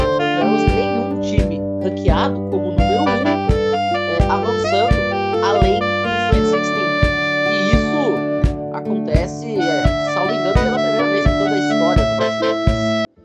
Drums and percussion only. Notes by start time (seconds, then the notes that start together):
0.67 kick
1.38 kick
2.08 kick
2.78 kick
3.49 kick
4.20 kick
4.91 kick
5.62 kick
6.32 kick
7.03 kick
7.73 kick
8.44 kick
9.15 kick
9.85 kick
10.55 kick
11.26 kick
11.96 kick
12.67 kick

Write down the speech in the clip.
Nós não tivemos nenhum time ranqueado como número 1 um, é, avançando além do Sweet 16. E isso acontece, é, salvo engano, pela primeira vez em toda a história do Martin Madness.